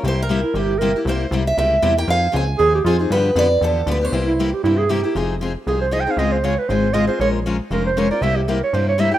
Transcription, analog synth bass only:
X:1
M:4/4
L:1/8
Q:"Swing" 1/4=235
K:Cphr
V:1 name="Analog synth bass" clef=bass
C,,4 G,,,4 | C,,2 C,,2 D,,2 =E,,2 | F,,2 D,,2 E,,2 F,,2 | G,,2 F,,2 =E,,2 =D,,2 |
C,,4 G,,4 | [K:Fm] F,,,4 C,,4 | D,,4 A,,,4 | B,,,4 F,,,4 |
C,,4 G,,4 |]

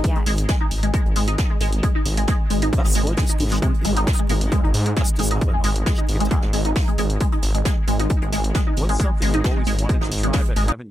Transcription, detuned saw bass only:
X:1
M:4/4
L:1/16
Q:1/4=134
K:D#phr
V:1 name="Detuned saw bass" clef=bass
z2 G,,,2 z2 G,,,2 z G,,, G,,,2 z2 G,,,2 | z2 G,,,2 z2 G,,,2 z G,,, G,,,2 z2 G,,,2 | z2 G,,,2 z2 G,,,2 z G,,, G,,2 z2 G,,,2 | z2 G,,,2 z2 G,,,2 z G,,, G,,,2 z2 G,,,2 |
z2 G,,,2 z2 G,,,2 z G,,, G,,,2 z2 G,,,2 | z2 G,,,2 z2 G,,,2 z G,,, G,,,2 z2 G,,,2 |]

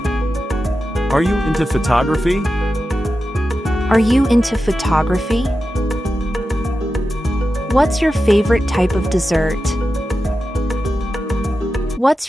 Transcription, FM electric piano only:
X:1
M:4/4
L:1/16
Q:1/4=100
K:G#m
V:1 name="FM electric piano"
[G,B,DG]3 [G,B,DG] z2 [G,B,DG]2 [=G,A,D=G]3 [G,A,DG] z [G,A,DG] z2 | [G,B,DG]3 [G,B,DG] z2 [G,CEG]2 [G,CEG]3 [G,CEG] z4 | [G,B,DG]3 [G,B,DG] z2 [G,B,DG]2 [=G,A,D=G]3 [G,A,DG] z [G,A,DG] z2 | [G,B,DG]3 [G,B,DG] z2 [G,CEG]2 [G,CEG]3 [G,CEG] z2 [G,CEG]2 |
[G,B,DG]3 [G,B,DG] z2 [G,B,DG]2 [=G,A,D=G]3 [G,A,DG] z [G,A,DG] z2 |]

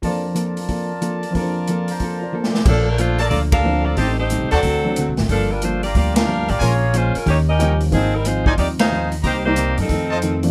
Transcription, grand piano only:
X:1
M:4/4
L:1/8
Q:"Swing" 1/4=182
K:Bb
V:1 name="Grand piano"
[F,,F,DAc]8 | [F,,F,B,Dc]4- [F,,F,B,Dc] [Fd]3 | z6 [F,A,CD]2 | [G,A,CE] z4 [^F,A,CD] z2 |
z8 | z6 [F,G,B,_D]2 | [F,B,CE] z6 z | z [G,B,Ed]3 z3 [F,A,CD] |]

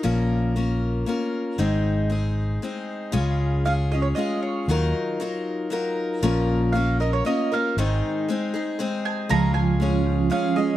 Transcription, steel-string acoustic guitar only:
X:1
M:3/4
L:1/8
Q:1/4=117
K:Db
V:1 name="Steel-string acoustic guitar"
[B,,F,B,DFB]2 [B,DFB]2 [B,DFB]2 | [A,,E,A,CEA]2 [A,CEA]2 [A,CEA]2 | [D,A,DFA]2 [A,DFA] [DFA] [A,DFA]2 | [E,G,EFB]2 [G,EFB]2 [G,EFB]2 |
[B,,F,B,DFB]2 [B,DFB] [B,DFB] [B,DFB] [B,DFB] | [A,,E,A,CEA]2 [A,CEA] [A,CEA] [A,CEA]2 | [D,A,DFA]2 [A,DFA]2 [A,DFA] [DFA] |]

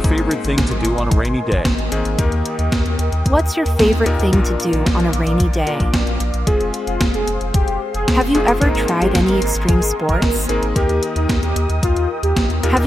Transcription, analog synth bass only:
X:1
M:4/4
L:1/16
Q:1/4=112
K:Ablyd
V:1 name="Analog synth bass" clef=bass
A,,, A,,, z A,,, A,,, A,,, A,,, A,,, A,,, A,,, z A,,, A,,, A,,, A,,, A,,, | E,, E,, z E,, E,, E,, E,, E,, E,, E,, z E,, B,,, E,, E,, E,, | B,,, B,,, z B,,, B,,, B,,, B,,, B,,, B,,, B,,, z B,,, B,,, B,,, B,,, B,,, | F,,, F,,, z F,,, F,,, F,,, F,,, F,,, F,,, F,,, z F,,, C,, F,,, F,,, F,,, |
A,,, A,,, z A,,, A,,, A,,, A,,, A,,, A,,, A,,, z A,,, A,,, A,,, A,,, A,,, | E,, E,, z E,, E,, E,, E,, E,, E,, E,, z E,, B,,, E,, E,, E,, |]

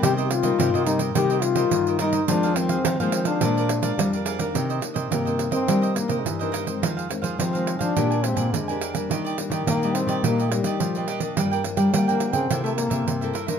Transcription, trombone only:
X:1
M:4/4
L:1/16
Q:1/4=106
K:Bbmix
V:1 name="Trombone"
G3/2 G/2 F4 E2 G2 F4 E2 | D2 C3 B, C D6- D z2 | [K:Cm] z4 B,3 C3 B,3/2 A,/2 G,3 z | z4 C3 D3 C2 A,3 z |
z4 B,2 C2 B,2 G,4 z2 | z4 B,3 C2 =A, B,4 z2 |]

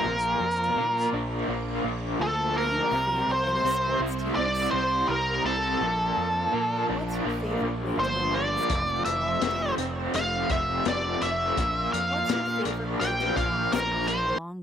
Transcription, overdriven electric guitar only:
X:1
M:4/4
L:1/8
Q:1/4=83
K:Bblyd
V:1 name="Overdriven electric guitar"
B,,2 B, D B, B,, F, B, | C,2 C E C C, G, C | B,,2 B, D B, B,, F, B, | F,,2 A, C A, C, F, A, |
B,,2 B, D B, B,, F, B, |]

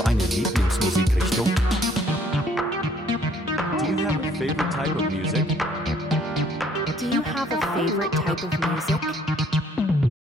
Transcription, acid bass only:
X:1
M:4/4
L:1/16
Q:"Swing 16ths" 1/4=119
K:Eb
V:1 name="Acid bass" clef=bass
_G, G, z G, A, z G, _G z G, G, G, G G, B, G, | E, z D, z2 G E, z B, E, z E F, G G, G | E, E, z E, F, z E, E z E, E, E, z2 E,, z | E, z D, z2 G E, z B, E, z E F, G G, G |
E, E, z E, F, z E, E z E, E, E, z4 |]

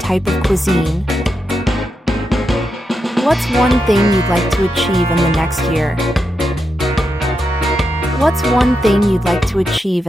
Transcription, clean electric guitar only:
X:1
M:4/4
L:1/8
Q:"Swing" 1/4=147
K:Bbm
V:1 name="Clean electric guitar"
z [G,B,DG] z [G,B,DG] z [G,B,DG] z [G,B,DG] | [A,CEA] z [A,CEA] [A,CEA] [F,B,DF] z3 | z [F,B,DF] z [F,B,DF] z [F,B,DF] z [F,B,DF] | z [F,B,DF] z [F,B,DF] z [F,B,DF] z [F,B,DF] |
z [G,B,EG] z [G,B,EG] z [G,B,EG] z [G,B,EG] | z [G,B,EG] z [G,B,EG] z [G,B,EG] z [G,B,EG] |]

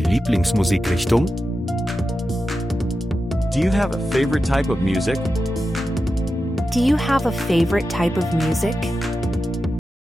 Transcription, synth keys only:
X:1
M:4/4
L:1/8
Q:1/4=147
K:Bblyd
V:1 name="Synth keys"
f d B F D4 | f d B F D4 | e c A E C4 | e c A E C4 |
f d B F D4 | f d B F D4 |]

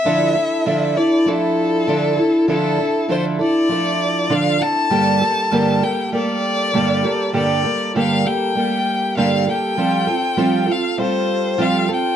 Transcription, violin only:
X:1
M:4/4
L:1/8
Q:1/4=99
K:Dm
V:1 name="Violin"
e3 d A4 | A2 c d3 f a- | a3 g d4 | d2 f g3 f g- |
g3 f c2 f g |]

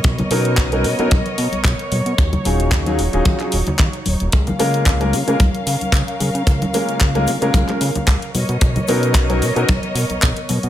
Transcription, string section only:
X:1
M:4/4
L:1/8
Q:"Swing 16ths" 1/4=112
K:Dbmix
V:1 name="String section"
[CBde]8 | [G,E]8 | [DBf]8- | [DBf]6- [DBf] [CBde]- |
[CBde]8 |]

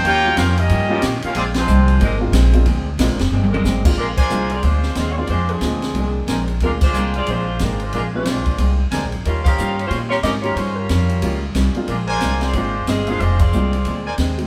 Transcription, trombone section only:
X:1
M:4/4
L:1/8
Q:"Swing" 1/4=182
K:Bb
V:1 name="Trombone section"
[B,_DG]2 [B,DF] [G,B,E]3 z [B,DF] | [F,_A,D] [F,A,C]4 z3 | z8 | [K:Bbmix] z8 |
z8 | z8 | z8 | z8 |
z8 | z8 | z8 |]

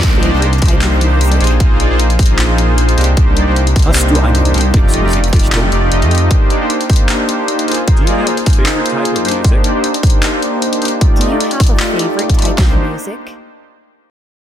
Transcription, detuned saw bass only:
X:1
M:4/4
L:1/16
Q:"Swing 16ths" 1/4=153
K:Cm
V:1 name="Detuned saw bass" clef=bass
C,,2 C,, C,,3 C,,8 B,,,2 | B,,,2 B,,, B,,,3 B,,,8 C,,2 | C,,2 C,, C,,3 C,,8 C,,2 | F,,,2 F,,, F,,,3 F,,,4 F,,,2 F,,, F,,3 |
z16 | z16 | z16 | z16 |
C,,2 z12 z2 |]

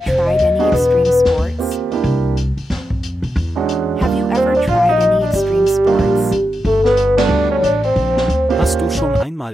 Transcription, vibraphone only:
X:1
M:4/4
L:1/16
Q:"Swing" 1/4=182
K:Eb
V:1 name="Vibraphone"
c2 e6 =B4 B3 z | z16 | z16 | z4 c2 d2 f2 e4 d2 |
G12- G2 z2 | =A2 =B4 d4 _d2 =d2 c2- | c6 z6 _d4 |]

